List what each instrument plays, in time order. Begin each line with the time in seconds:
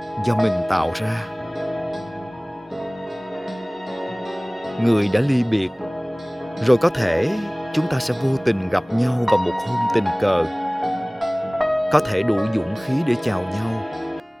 Already playing: fingered electric bass E1, tine electric piano E3 C#4 G#4 A#4 D#5, violin section E4 D#5 G#5, grand piano G#5
0.01 tambourine
0.21 tine electric piano E3 C#4 G#4 A#4 D#5
0.39 grand piano D#5, tambourine, high conga
0.77 tine electric piano E3 C#4 G#4 A#4 D#5, tambourine, low conga
0.99 low conga
1.17 fingered electric bass G#1, tambourine, muted conga
1.37 fingered electric bass F#1
1.55 tine electric piano E3 C#4 G#4 A#4 D#5 E5, tambourine, muted conga
1.76 fingered electric bass E1, tine electric piano F#5
1.93 fingered electric bass G#1, tine electric piano G#5, tambourine, high conga
2.15 high conga
2.32 fingered electric bass E1, tine electric piano A#5
2.70 fingered electric bass F#1, tine electric piano F#3 C#4 G#4 A#4 E5, violin section F#4 E5 A#5, tambourine, muted conga
3.10 tambourine
3.30 tine electric piano F#3 C#4 G#4 A#4 D#5
3.48 tambourine, high conga
3.86 tine electric piano F#3 C#4 G#4 A#4 C#5, muted fingered electric bass stroke, tambourine
4.08 fingered electric bass A#1
4.25 tambourine, muted conga
4.47 muted fingered electric bass stroke
4.63 fingered electric bass F#1, tine electric piano F#3 C#4 G#4 A#4 E5, tambourine, muted conga
5.01 tambourine, high conga
5.24 fingered electric bass G#1, high conga
5.41 fingered electric bass F#1, tambourine
5.79 fingered electric bass E1, tine electric piano E3 C#4 G#4 A#4 D#5, violin section E4 D#5 G#5, muted conga
6.19 tambourine
6.39 tine electric piano E3 C#4 G#4 A#4 E5
6.57 tambourine, high conga
6.95 tine electric piano E3 C#4 G#4 A#4 D#5, tambourine, low conga
7.17 low conga
7.34 fingered electric bass E1, tambourine, muted conga
7.73 tine electric piano E3 C#4 G#4 A#4 D#5, tambourine, muted conga
7.94 fingered electric bass G#1
8.12 tambourine, high conga
8.34 high conga
8.51 fingered electric bass E1
8.88 fingered electric bass F#1, tine electric piano F#3 C#4 G#4 A#4 E5, violin section C#4 A#4 F#5, tambourine, muted conga
9.28 grand piano A#5, tambourine
9.48 tine electric piano F#3 C#4 G#4 A#4 E5
9.66 fingered electric bass A#1, tambourine, high conga
10.05 tine electric piano F#3 C#4 G#4 A#4 D#5, grand piano G#5, tambourine
10.27 fingered electric bass F#1
10.44 tambourine, muted conga
10.66 muted fingered electric bass stroke
10.82 fingered electric bass A#1, tine electric piano F#3 C#4 G#4 A#4 E5, grand piano F#5, tambourine, muted conga
11.21 grand piano E5, tambourine, high conga
11.43 fingered electric bass F#1, high conga
11.53 grand piano E5
11.61 fingered electric bass F#1, grand piano D#5
11.97 fingered electric bass E1, tine electric piano E3 C#4 G#4 A#4 D#5, violin section E4 D#5 G#5, tambourine, muted conga
12.37 grand piano C#5, tambourine
12.57 tine electric piano E3 C#4 G#4 A#4 C#5
12.75 tambourine, high conga
13.14 tine electric piano E3 C#4 G#4 A#4 D#5, tambourine, low conga
13.35 low conga
13.53 fingered electric bass E2, tambourine, muted conga
13.91 fingered electric bass D#2, tine electric piano D#3 C#4 G#4 A#4 F#5, tambourine
13.98 tine electric piano E4